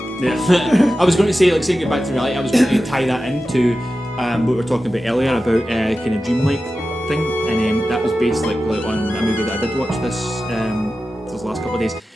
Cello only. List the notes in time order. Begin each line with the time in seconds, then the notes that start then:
Already playing: E4
0.26 D#4
1.04 E4
1.31 G#4
1.58 F#4
1.85 E4
3.48 G#4
5.16 G#4
5.97 B4
6.78 A4
9.11 G#4
9.90 F#4
11.54 G#4